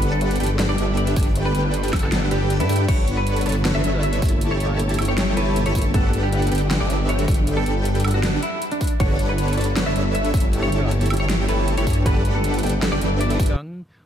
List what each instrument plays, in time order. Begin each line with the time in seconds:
0.02 detuned saw bass G1, supersaw synth D4 G4 A4 B4 F#5, closed hi-hat
0.12 clean electric guitar A4
0.21 closed hi-hat
0.31 closed hi-hat
0.36 closed hi-hat
0.40 detuned saw bass G1, supersaw synth D4 G4 A4 B4 G5, closed hi-hat
0.43 closed hi-hat
0.46 closed hi-hat
0.59 detuned saw bass G1, supersaw synth D4 G4 A4 B4 F#5, snare, closed hi-hat
0.69 detuned saw bass G1, supersaw synth D4 G4 A4 B4 G5, clean electric guitar D5
0.78 detuned saw bass G1, supersaw synth D4 G4 A4 B4 E5, closed hi-hat
0.97 clean electric guitar D5, closed hi-hat
1.07 closed hi-hat
1.16 detuned saw bass G1, kick, closed hi-hat, open hi-hat
1.23 closed hi-hat
1.36 closed hi-hat
1.45 clean electric guitar B4
1.55 detuned saw bass G1, supersaw synth D4 G4 A4 B4 G5, closed hi-hat
1.74 closed hi-hat
1.84 closed hi-hat
1.88 closed hi-hat
1.93 detuned saw bass G1, supersaw synth D4 G4 B4 F#5, kick, snare, closed hi-hat, high woodblock
1.96 closed hi-hat
1.99 clean electric guitar A4, closed hi-hat
2.12 snare, closed hi-hat
2.31 detuned saw bass G1, supersaw synth D4 G4 A4 B4 G5, clean electric guitar G4, closed hi-hat
2.50 closed hi-hat
2.60 detuned saw bass G2, supersaw synth D4 G4 A4 B4 A5, clean electric guitar E4, closed hi-hat
2.69 detuned saw bass G2, supersaw synth D4 G4 A4 B4 G5, closed hi-hat, open hi-hat
2.76 closed hi-hat
2.88 detuned saw bass G1, supersaw synth D4 B4 C#5, clean electric guitar C#5, kick, closed hi-hat, crash
3.07 detuned saw bass G1, supersaw synth D4 A4 B4 C#5 F#5, closed hi-hat
3.17 clean electric guitar B4
3.27 closed hi-hat
3.36 closed hi-hat
3.41 closed hi-hat
3.46 detuned saw bass G1, supersaw synth D4 A4 B4 C#5 A5, closed hi-hat
3.49 closed hi-hat
3.52 closed hi-hat
3.65 detuned saw bass G1, supersaw synth D4 A4 B4 C#5 F#5, snare, closed hi-hat
3.74 detuned saw bass G1, supersaw synth D4 A4 B4 C#5 A5, clean electric guitar E5
3.84 detuned saw bass G1, supersaw synth D4 A4 B4 C#5 E5, closed hi-hat
4.03 clean electric guitar E5, closed hi-hat
4.13 closed hi-hat
4.22 detuned saw bass G1, supersaw synth E4 G4 A4 C#5 A5, kick, closed hi-hat, open hi-hat
4.29 closed hi-hat
4.41 closed hi-hat
4.51 clean electric guitar C#5
4.60 detuned saw bass G1, supersaw synth E4 G4 A4 C#5 A5, closed hi-hat
4.79 closed hi-hat
4.89 closed hi-hat
4.94 closed hi-hat
4.98 detuned saw bass G1, supersaw synth E4 G4 A4 C#5 G5, closed hi-hat, high woodblock
5.02 closed hi-hat
5.05 clean electric guitar C#5, closed hi-hat
5.18 snare, closed hi-hat
5.37 detuned saw bass G1, supersaw synth E4 G4 A4 C#5 A5, clean electric guitar B4, closed hi-hat
5.56 closed hi-hat
5.66 detuned saw bass G1, supersaw synth E4 G4 A4 C#5 B5, clean electric guitar C#5, closed hi-hat
5.75 detuned saw bass G1, supersaw synth E4 G4 A4 C#5 A5, kick, closed hi-hat, open hi-hat
5.82 closed hi-hat
5.94 detuned saw bass G1, supersaw synth D4 G4 A4 B4 F#5, clean electric guitar A4, kick, closed hi-hat
6.13 detuned saw bass G1, supersaw synth D4 G4 A4 B4 F#5, closed hi-hat
6.23 clean electric guitar G4
6.33 closed hi-hat
6.42 closed hi-hat
6.47 closed hi-hat
6.51 detuned saw bass G1, supersaw synth D4 G4 A4 B4 G5, closed hi-hat
6.55 closed hi-hat
6.58 closed hi-hat
6.71 detuned saw bass G1, supersaw synth D4 G4 A4 B4 F#5, snare, closed hi-hat
6.80 detuned saw bass G1, supersaw synth D4 G4 A4 B4 G5, clean electric guitar D5
6.90 detuned saw bass G1, supersaw synth D4 G4 A4 B4 E5, closed hi-hat
7.09 clean electric guitar C#5, closed hi-hat
7.19 closed hi-hat
7.28 detuned saw bass G1, supersaw synth A4, kick, closed hi-hat, open hi-hat
7.34 closed hi-hat
7.47 closed hi-hat
7.57 clean electric guitar A4
7.66 detuned saw bass G1, supersaw synth D4 G4 A4 B4 G5, closed hi-hat
7.85 closed hi-hat
7.95 closed hi-hat
8.00 closed hi-hat
8.04 detuned saw bass G1, supersaw synth D4 G4 A4 B4 F#5, closed hi-hat, high woodblock
8.08 closed hi-hat
8.11 clean electric guitar F#4, closed hi-hat
8.23 snare, closed hi-hat
8.43 clean electric guitar E4, closed hi-hat
8.62 closed hi-hat
8.71 clean electric guitar D4, closed hi-hat
8.81 kick, closed hi-hat, open hi-hat
8.87 closed hi-hat
9.00 detuned saw bass G1, supersaw synth D4 A4 B4 C#5 F#5, clean electric guitar C#5, kick, closed hi-hat
9.19 detuned saw bass G1, supersaw synth D4 A4 B4 C#5 F#5, closed hi-hat
9.29 clean electric guitar B4
9.38 closed hi-hat
9.48 closed hi-hat
9.53 closed hi-hat
9.57 detuned saw bass G1, supersaw synth D4 A4 B4 C#5 A5, closed hi-hat
9.61 closed hi-hat
9.64 closed hi-hat
9.76 detuned saw bass G1, supersaw synth D4 A4 B4 C#5 F#5, snare, closed hi-hat
9.86 detuned saw bass G1, supersaw synth D4 A4 B4 C#5 A5, clean electric guitar E5
9.96 detuned saw bass G1, supersaw synth D4 A4 B4 C#5 E5, closed hi-hat
10.15 clean electric guitar E5, closed hi-hat
10.25 closed hi-hat
10.34 detuned saw bass G1, supersaw synth E4 G4 A4 A5, kick, closed hi-hat, open hi-hat
10.40 closed hi-hat
10.53 closed hi-hat
10.62 clean electric guitar C#5
10.72 detuned saw bass G1, supersaw synth E4 G4 A4 C#5 A5, closed hi-hat
10.91 closed hi-hat
11.01 closed hi-hat
11.06 closed hi-hat
11.10 detuned saw bass G1, supersaw synth E4 G4 A4 C#5 G5, closed hi-hat, high woodblock
11.14 closed hi-hat
11.17 clean electric guitar C#5, closed hi-hat
11.29 snare, closed hi-hat
11.49 detuned saw bass G1, supersaw synth E4 G4 A4 C#5 A5, clean electric guitar B4, closed hi-hat
11.68 closed hi-hat
11.77 detuned saw bass G1, supersaw synth E4 G4 A4 C#5 B5, clean electric guitar C#5, closed hi-hat
11.87 detuned saw bass G2, supersaw synth E4 G4 A4 C#5 A5, kick, closed hi-hat, open hi-hat
11.93 closed hi-hat
12.06 detuned saw bass G1, supersaw synth D4 G4 A4 B4 F#5, clean electric guitar B4, kick, closed hi-hat
12.25 detuned saw bass G1, supersaw synth D4 G4 A4 B4 F#5, closed hi-hat
12.35 clean electric guitar A4
12.44 closed hi-hat
12.54 closed hi-hat
12.59 closed hi-hat
12.63 detuned saw bass G1, supersaw synth D4 G4 A4 B4 G5, closed hi-hat
12.66 closed hi-hat
12.69 closed hi-hat
12.82 detuned saw bass G1, supersaw synth D4 G4 A4 B4 F#5, snare, closed hi-hat
12.92 detuned saw bass G1, supersaw synth D4 G4 A4 B4 G5, clean electric guitar D5
13.01 detuned saw bass G1, supersaw synth D4 G4 A4 B4 E5, closed hi-hat
13.20 clean electric guitar D5, closed hi-hat
13.30 closed hi-hat
13.39 detuned saw bass G1, supersaw synth G4 A4 B4, kick, closed hi-hat, open hi-hat
13.46 closed hi-hat